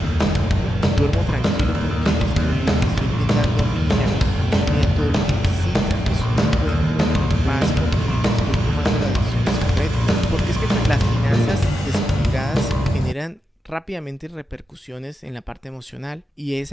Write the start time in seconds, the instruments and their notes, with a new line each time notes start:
0.04 picked electric bass D#2
0.19 picked electric bass F1, snare, crash
0.35 picked electric bass F1, kick
0.51 picked electric bass F1, kick, crash
0.67 picked electric bass F1
0.82 picked electric bass F1, snare, crash
0.97 picked electric bass F1, kick
1.13 picked electric bass F1, kick, crash
1.29 picked electric bass A#1
1.44 picked electric bass F2, snare, crash
1.60 picked electric bass D#2, kick
1.75 picked electric bass D#2, crash
1.91 picked electric bass D#2
2.05 picked electric bass D#2, snare, crash
2.21 picked electric bass C2, kick
2.36 picked electric bass D#2, kick, crash
2.51 picked electric bass C3
2.67 picked electric bass D#2, snare, crash
2.82 picked electric bass A1, kick
2.97 picked electric bass A#1, kick, crash
3.12 picked electric bass A#1
3.28 picked electric bass A#1, snare, crash
3.44 picked electric bass A#1, kick
3.58 picked electric bass A#1, kick, crash
3.76 picked electric bass D#2
3.90 picked electric bass A#1, snare, crash
4.06 picked electric bass G1, snare
4.21 picked electric bass F1, kick, splash, crash
4.38 picked electric bass F1
4.52 picked electric bass F1, snare, crash
4.67 picked electric bass D#2, kick
4.83 picked electric bass F1, kick, crash
4.97 picked electric bass D#2
5.14 picked electric bass F1, snare, crash
5.29 picked electric bass F1, kick
5.44 picked electric bass F1, kick, crash
5.59 picked electric bass F1
5.75 picked electric bass F1, snare, crash
5.91 picked electric bass F1, kick
6.06 picked electric bass F1, kick, crash
6.21 picked electric bass A#1
6.36 picked electric bass D2, snare, crash
6.53 picked electric bass D#2, kick
6.67 picked electric bass D#2, crash
6.83 picked electric bass D#2
6.99 picked electric bass D#2, snare, crash
7.15 picked electric bass C2, kick
7.31 picked electric bass D#2, kick, crash
7.45 picked electric bass C3
7.61 picked electric bass D#2, snare, crash
7.77 picked electric bass D#2, kick
7.92 picked electric bass A#1, kick, crash
8.07 picked electric bass A#1
8.24 picked electric bass A#1, snare, crash
8.39 picked electric bass A#1, kick
8.54 picked electric bass A#1, kick, crash
8.69 picked electric bass D#2
8.84 picked electric bass A#1, snare, crash
8.99 picked electric bass G1, snare
9.15 picked electric bass A#1, kick, crash
9.31 crash
9.46 picked electric bass A#1, snare, crash
9.61 picked electric bass F1, kick, crash
9.69 kick
9.77 picked electric bass A#1, kick, crash
9.93 picked electric bass A#1, crash
10.08 picked electric bass F2, snare, crash
10.23 picked electric bass A#1, kick, crash
10.39 picked electric bass A#1, kick, crash
10.55 picked electric bass A#1, crash
10.70 picked electric bass A#1, snare, crash
10.85 picked electric bass A#1, kick, crash
10.93 kick
11.01 picked electric bass A#1, kick, snare
11.16 picked electric bass A#1
11.30 picked electric bass A#2, snare
11.47 picked electric bass F#1, snare
11.62 picked electric bass G1, kick, crash
11.76 picked electric bass G1, open hi-hat
11.92 picked electric bass G1, snare, open hi-hat
12.09 picked electric bass D2, kick, open hi-hat
12.24 picked electric bass C2, kick, open hi-hat
12.38 picked electric bass C2, open hi-hat
12.54 picked electric bass C2, snare, open hi-hat
12.71 picked electric bass C2, kick, open hi-hat
12.86 picked electric bass F1, kick, open hi-hat
13.01 picked electric bass F1, open hi-hat